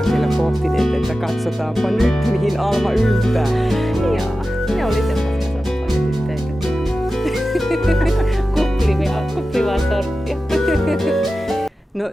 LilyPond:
<<
  \new Staff \with { instrumentName = "Grand piano" } { \time 4/4 \key d \major \tempo 4 = 123 <e' fis' a' b'>1 | <e' fis' a' d''>1 | <e' fis' a' cis''>1 | <e' fis' b'>1 |
<fis' a' b' cis''>1 | <e' g' b' cis''>2 <e' g' ais' cis''>2 | }
  \new Staff \with { instrumentName = "Alto flute" } { \time 4/4 \key d \major fis'4 fis'4 r2 | r2 b'8 a'8 fis'8 ees'8 | e'8 g'8 b'8 a'4. r4 | fis'8 a8 c'8 e'8 fis'8 a'8 c''8 bes'8 |
b'8 a'8 g'8 fis'8 g'8 fis'8 a'8 bes'8 | b'8 e'8 g'8 b'8 ais'8 cis''8 e''8 g''8 | }
  \new Staff \with { instrumentName = "Nylon-string guitar" } { \time 4/4 \key d \major << { <a b fis'>4 r8 <a b fis'>4 <a b fis'>4 <a b fis'>8 | <a b fis'>4 r8 <a b fis'>4 <a b fis'>4 <e a cis'>8~ | <e a cis'>4 r8 <e a cis'>4 <e a cis'>4 <c' fis' b'>8~ | <c' fis' b'>4. <c' fis' b'>4 <c' fis' b'>4 <cis' fis' b'>8~ |
<cis' fis' b'>4. <cis' fis' b'>4 <cis' fis' b'>4 <b e' g'>8~ | <b e' g'>4. <bes e' g'>4 <ais e' g'>4 <d' a' cis''>8 | } \\ { d2 a,2 | d2 a,2 | fis,2 cis2 | d2 a,2 |
g2 d2 | cis2 fis2 | } >> }
  \new Staff \with { instrumentName = "Upright bass" } { \clef bass \time 4/4 \key d \major d,2 a,,2 | d,2 a,,2 | fis,,2 cis,2 | d,2 a,,2 |
g,,2 d,2 | cis,2 fis,2 | }
  \new DrumStaff \with { instrumentName = "Drums" } \drummode { \time 4/4 <bd sn>8 <ss sn>8 sn8 <bd sn>8 <bd ss sn>8 sn8 sn8 <bd sn>8 | <bd ss sn>8 sn8 sn8 <bd ss sn>8 <bd sn>8 sn8 <ss sn>8 <bd sn>8 | <bd sn>8 <ss sn>8 sn8 <bd sn>8 <bd ss sn>8 sn8 sn8 <bd sn>8 | <bd ss sn>8 sn8 sn8 <bd ss sn>8 <bd sn>8 sn8 <ss sn>8 <bd sn>8 |
<bd sn>8 <ss sn>8 sn8 <bd sn>8 <bd ss sn>8 sn8 sn8 <bd sn>8 | <bd ss sn>8 sn8 sn8 <bd ss sn>8 <bd sn>8 sn8 <ss sn>8 <bd sn>8 | }
>>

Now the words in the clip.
on siellä pohtineet, että katsotaanpa nyt, mihin Alma yltää. Joo, ne oli semmoisia samppanjatyttöjä kyllä molemmat. kuplivia, kuplivaa sorttia. No